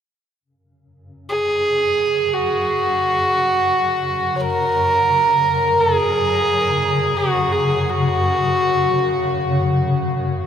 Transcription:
0.40 ambient pad F#2 C#3
1.29 violin G#4
2.34 violin F#4
4.35 violin C#5
4.40 violin A#4
5.79 violin G#4
7.16 violin F#4
7.52 violin G#4
7.89 violin F#4

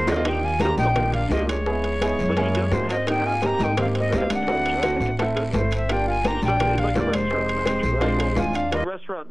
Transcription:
Already playing: upright bass D#2, flute C5
0.07 tenor saxophone C4, flute D#5, cowbell, low bongo, low conga, low timbale, low agogo, short guiro
0.16 grand piano A#3 C4 D#4 F4
0.24 grand piano A#3 D4 F4 G4, tenor saxophone D#4, flute G5, high bongo, high conga, high timbale, long guiro
0.43 tenor saxophone F4, flute G#5, high conga
0.60 grand piano A#3 D4 F4 G4, tenor saxophone G4, flute A#5, high bongo, high conga, high timbale, low timbale, short guiro
0.77 upright bass A#1, tenor saxophone D#4, flute G5, high conga, short guiro
0.95 grand piano A#3 D4 F4 G4, high bongo, high conga, low conga, high timbale, long guiro
1.13 tenor saxophone D4, flute F5, high conga, low conga, high timbale
1.30 upright bass C#2, tenor saxophone A#3, grand piano A#3 D4 F4 G4, flute D#5, high bongo, low bongo, high conga, low timbale, short guiro
1.47 tenor saxophone G#3, flute C#5, high conga, high timbale, short guiro
1.66 grand piano B3 D#4 E4 G#4, high bongo, long guiro
1.84 high bongo, high conga, high timbale
2.01 grand piano B3 D#4 E4 G#4, high bongo, high conga, high timbale, low timbale, short guiro
2.19 upright bass F#2, high bongo, high conga, short guiro
2.37 grand piano A#3 C#4 E4 G#4, high bongo, high conga, high timbale, long guiro
2.54 high bongo, high conga, high timbale
2.71 upright bass G#2, tenor saxophone G#3, grand piano A#3 C#4 E4 F#4, flute C5, high bongo, low bongo, high conga, low timbale, short guiro
2.90 tenor saxophone C4, flute D#5, high conga, high timbale, short guiro
3.07 grand piano A#3 C4 D#4 G4, tenor saxophone D#4, flute G5, high bongo, high conga, high timbale, long guiro
3.26 tenor saxophone F4, flute G#5, high conga
3.42 grand piano A#3 C4 D#4 G4, tenor saxophone G4, high bongo, high conga, high timbale, low timbale, short guiro
3.46 flute A#5
3.59 upright bass G#2, tenor saxophone D#4, high conga, short guiro
3.63 flute G5
3.77 grand piano A#3 C4 D#4 G4, tenor saxophone C4, high bongo, high conga, low conga, high timbale, long guiro
3.82 flute F5
3.94 tenor saxophone C4, high conga, high timbale
4.00 flute D#5
4.12 upright bass D2, grand piano A#3 C4 D#4 G4, tenor saxophone C4, high bongo, low bongo, high conga, low timbale, short guiro
4.18 flute F5
4.30 tenor saxophone D4, high conga, high timbale, short guiro
4.34 flute F#5
4.47 grand piano A3 C4 E4 F#4, high bongo, high conga, long guiro
4.65 high bongo, high conga, high timbale
4.82 grand piano A3 C4 E4 F#4, high bongo, high conga, high timbale, low timbale, short guiro
5.00 upright bass A1, high bongo, high conga, short guiro
5.17 grand piano A3 C4 E4 A4, high bongo, high conga, high timbale, long guiro
5.36 high bongo, high conga, high timbale
5.49 tenor saxophone G3, flute B4
5.53 upright bass G1, grand piano A3 C4 E4 A4, tenor saxophone A3, flute C5, high bongo, low bongo, high conga, low timbale, short guiro
5.71 tenor saxophone C4, high timbale, short guiro
5.76 flute E5
5.89 grand piano A#3 D4 F4 G4, tenor saxophone D4, flute G5, high bongo, high conga, high timbale, long guiro
6.07 tenor saxophone F4, flute G#5, high conga
6.24 grand piano A#3 D4 F4 G4, tenor saxophone G4, flute A#5, high bongo, high conga, high timbale, low timbale, short guiro
6.42 upright bass A#1, tenor saxophone D4, flute G5, high conga, short guiro
6.60 grand piano A#3 D4 F4 G4, high bongo, high conga, low conga, high timbale, long guiro
6.78 tenor saxophone D4, flute F5, high conga, low conga, high timbale
6.95 upright bass F1, grand piano A#3 D4 F4 G4, tenor saxophone A#3, flute D5, high bongo, low bongo, high conga, low timbale, short guiro
7.13 tenor saxophone G#3, flute C5, high conga, high timbale, short guiro
7.30 grand piano G#3 C4 D#4 G4, high bongo, long guiro
7.49 high bongo, high conga, high timbale
7.65 grand piano G#3 C4 D#4 G4, high bongo, high conga, high timbale, low timbale, short guiro
7.83 upright bass A#1, high bongo, high conga, short guiro
8.01 grand piano G#3 C4 D4 F4, high bongo, high conga, high timbale, long guiro
8.19 high bongo, high conga, high timbale
8.36 upright bass D#2, grand piano G#3 C4 D4 F4, tenor saxophone F4, high bongo, low bongo, high conga, low timbale, short guiro
8.40 flute G#5
8.53 tenor saxophone D4, flute F5, high timbale, short guiro
8.71 grand piano G3 A#3 D4 F4, tenor saxophone A#3, flute D#5, high bongo, high timbale, long guiro

